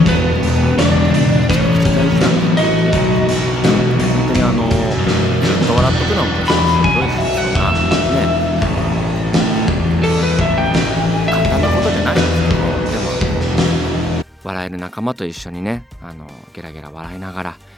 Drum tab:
CC |----------------|----------------|x---------------|----------------|
HH |x-x-x-x-x-x-x-x-|x-x-x-x-x-x-----|----o---o---o---|o---o---o---o---|
SD |----o-------o---|--o-o------oo-oo|----o------oo---|----o-------o---|
BD |o-------o-o-----|o-------o-o-----|o-----o---o-----|o-----o---o-----|

CC |----------------|
HH |o---o---o---o---|
SD |--o-o------oo---|
BD |o-----o---o-----|